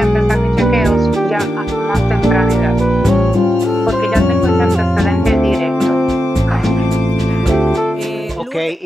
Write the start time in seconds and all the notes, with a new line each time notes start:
Already playing: B2 G#3 D4 F#4 G#4 B4 D5 F#5 D6
0.01 B1, snare, shaker
0.29 A#4, snare, shaker
0.57 A#3 D4 G4 B4, kick, cross-stick, snare, shaker
0.82 D#2 D#3 D4 F4 G4 G5 D6, kick, snare, shaker
0.87 A#4 D5
1.12 G4, snare, shaker
1.39 A#3 D4 G4, cross-stick, snare, shaker
1.67 A4, kick, snare, shaker
1.94 A#1 A#2, kick, snare, shaker
1.99 G4
2.22 A#1 A#3 D4 G4 A4, cross-stick, snare, shaker
2.49 F4 G4 A#4 D5, snare, shaker
2.53 A#4
2.77 B4, kick, snare, shaker
3.02 A1 A2 G3 C#4 F4 G4 F6, kick, cross-stick, snare, shaker
3.06 C5 C#5
3.33 G3 C#4 F4, snare, shaker
3.60 snare, shaker
3.65 A4
3.88 C5, kick, snare, shaker
4.15 F2 A2 G3 C#4 F4, kick, cross-stick, snare, shaker
4.20 C#5
4.42 F2 F4 G4 C5 C#5, snare, shaker
4.47 A4
4.70 snare, shaker
4.75 F4
4.97 A3 C4 F4, kick, cross-stick, snare, shaker
5.03 C#4
5.23 D2 D3 F4 A4 C5 D6, kick, snare, shaker
5.27 C4 C5 E5
5.53 snare, shaker
5.80 A3 C4 F4, cross-stick, snare, shaker
6.08 kick, snare, shaker
6.35 A1 A2, kick, snare, shaker
6.63 A1 A3 C4 F4, cross-stick, snare, shaker
6.91 snare, shaker
7.18 kick, snare, shaker
7.43 D2 D3 A3 C4 F4 A4, kick, cross-stick, snare, shaker
7.48 G4 C5 E5
7.74 A4, snare, shaker
8.01 snare, shaker
8.29 kick, snare, shaker